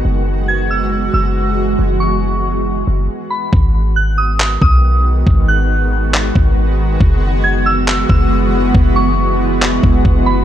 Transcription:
<<
  \new Staff \with { instrumentName = "Synth bell" } { \time 4/4 \key gis \minor \tempo 4 = 138 r4 gis'''8 e'''4 e'''4. | r8 cis'''2. b''8 | r4 fis'''8 dis'''4 dis'''4. | r8 fis'''2~ fis'''8 r4 |
r4 gis'''8 e'''4 e'''4. | r8 cis'''2. b''8 | }
  \new Staff \with { instrumentName = "Ambient pad" } { \clef bass \time 4/4 \key gis \minor << { <gis b fis'>1~ | <gis b fis'>2. r4 | <gis b fis'>1~ | <gis b fis'>1~ |
<gis b fis'>1~ | <gis b fis'>1 | } \\ { e1~ | e2. r4 | dis1~ | dis1 |
e1~ | e1 | } >> }
  \new Staff \with { instrumentName = "808-style bass" } { \clef bass \time 4/4 \key gis \minor fis,,2~ fis,,8 fis,,4. | fis,,2~ fis,,8 fis,,8 r4 | gis,,2~ gis,,8 b,,4. | gis,,2~ gis,,8 gis,,4. |
fis,,2~ fis,,8 fis,,4. | fis,,2~ fis,,8 fis,,8 fis,,4 | }
  \new DrumStaff \with { instrumentName = "Drums" } \drummode { \time 4/4 r4 r4 r4 r4 | r4 r4 r4 r4 | bd4 r4 hc8 bd8 r4 | bd4 r4 hc8 bd8 r4 |
bd4 r4 hc8 bd8 r4 | bd4 r4 hc8 bd8 bd4 | }
>>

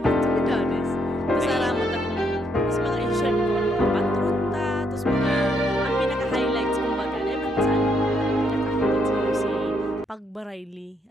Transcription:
<<
  \new Staff \with { instrumentName = "String section" } { \time 6/8 \key c \minor \tempo 4. = 48 << { r2 a'8 g'8 | f'2~ f'8 r8 | d''4 c''8 bes'4 g'8 | aes'4 bes'8 c''4 r8 | } \\ { r2. | aes2~ aes8 r8 | <g' bes'>4. <ees' g'>4. | <c' ees'>4. <ees' g'>4. | } >> }
  \new Staff \with { instrumentName = "Grand piano" } { \time 6/8 \key c \minor <d' ees' f' g' a'>4. <d' ees' f' g' c''>4. | <bes ees' f' aes' bes'>4. <b d' f' g' b'>4. | <bes c' ees' g' bes'>4. <bes c' ees' g' bes'>4. | <bes c' ees' aes' g''>4. <aes bes c' ees' g'>4. | }
  \new Staff \with { instrumentName = "Grand piano" } { \clef bass \time 6/8 \key c \minor <f,, f,>2. | <bes,, bes,>4. <g,, g,>4. | <c, c>2. | <aes,, aes,>2. | }
>>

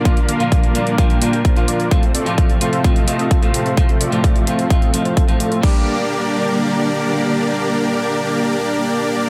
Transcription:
<<
  \new Staff \with { instrumentName = "Supersaw synth" } { \time 4/4 \key g \minor \tempo 4 = 129 <bes d' f' bes' d''>8 <bes d' f' bes' f''>8 <bes d' f' bes' f''>8 <bes d' f' bes' d''>8 <bes d' f' bes' g''>8 <bes d' f' bes' g''>8 <bes d' f' bes' c''>8 <bes d' f' bes' d''>8 | <a c' f' a' c''>8 <a c' f' a' d''>8 <a c' f' a' d''>8 <a c' f' a' c''>8 <a c' f' a' ees''>8 <a c' f' a' ees''>8 <a c' f' a' c''>8 <a c' f' a' c''>8 | <a c' f' a' c''>8 <a c' f' a' d''>8 <a c' f' a' d''>8 <a c' f' a' c''>8 <a c' f' a' ees''>8 <a c' f' a' ees''>16 <a c' f' a' c''>16 <a c' f' a' c''>8 <a c' f' a' d''>16 <a c' f' a' c''>16 | <bes d' g' bes' d''>1~ |
<bes d' g' bes' d''>1 | }
  \new Staff \with { instrumentName = "Clean electric guitar" } { \time 4/4 \key g \minor <bes, f bes d' f'>16 r8 <bes, f bes d' f'>8. <bes, f bes d' f'>8 <bes, f bes d' f'>8 <bes, f bes d' f'>8. <bes, f bes d' f'>8. | <a, f a c' f'>16 r8 <a, f a c' f'>8. <a, f a c' f'>8 <a, f a c' f'>8 <a, f a c' f'>8. <a, f a c' f'>8. | <a, f a c' f'>16 r8 <a, f a c' f'>8. <a, f a c' f'>8 <a, f a c' f'>8 <a, f a c' f'>8. <a, f a c' f'>8. | <g bes d' g'>1~ |
<g bes d' g'>1 | }
  \new Staff \with { instrumentName = "String section" } { \clef bass \time 4/4 \key g \minor <d g bes>1 | <c f a>1~ | <c f a>1 | <d g bes>1~ |
<d g bes>1 | }
  \new DrumStaff \with { instrumentName = "Drums" } \drummode { \time 4/4 <hh bd>16 hh16 hh16 hh16 <hh bd>16 hh16 hh16 hh16 <hh bd>16 hh16 hh16 hh16 <hh bd>16 hh16 hh16 hh16 | <hh bd>16 hh16 hh16 hh16 <hh bd>16 hh16 hh16 hh16 <hh bd>16 hh16 hh16 hh16 <hh bd>16 hh16 hh16 hh16 | <hh bd>16 hh16 hh16 hh16 <hh bd>16 hh16 hh16 hh16 <hh bd>16 hh16 hh16 hh16 <hh bd>16 hh16 hh16 hh16 | <cymc bd>4 r4 r4 r4 |
r4 r4 r4 r4 | }
>>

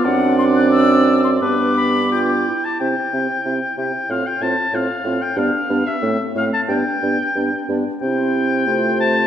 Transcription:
<<
  \new Staff \with { instrumentName = "Oboe" } { \time 2/4 \key c \major \tempo 4 = 91 d''2 | b'8 b''8 g''8. a''16 | g''4. g''8 | f''16 g''16 a''8 f''8. g''16 |
f''8. e''8. f''16 a''16 | g''4. r8 | g''4. a''8 | }
  \new Staff \with { instrumentName = "Flute" } { \time 2/4 \key c \major fis''8 c'''16 fis'''16 e'''8. c'''16 | d'''4. r8 | e''8 e''8 e''8 e''8 | c''8 c''8 c''8 c''8 |
d''8 d''8 a'8 a'8 | d''8 d''8 d''8 d''8 | c''4 c''4 | }
  \new Staff \with { instrumentName = "Clarinet" } { \time 2/4 \key c \major d'2 | d'4 f'8 e'8 | e'8 e'8 e'8 e'8 | f'8 f'8 f'8 f'8 |
d'8 d'8 c'8 c'8 | d'8 d'8 d'8 d'8 | e'4 f'4 | }
  \new Staff \with { instrumentName = "French horn" } { \time 2/4 \key c \major c'2 | b4. r8 | c'8 c'8 c'8 c'8 | c'8 c'8 c'8 c'8 |
b8 b8 a8 a8 | b8 b8 b8 b8 | c'4 a4 | }
  \new Staff \with { instrumentName = "Bassoon" } { \clef bass \time 2/4 \key c \major fis,2 | g,4. r8 | c8 c8 c8 c8 | a,8 a,8 a,8 a,8 |
g,8 g,8 a,8 a,8 | g,8 g,8 g,8 g,8 | c4 c4 | }
>>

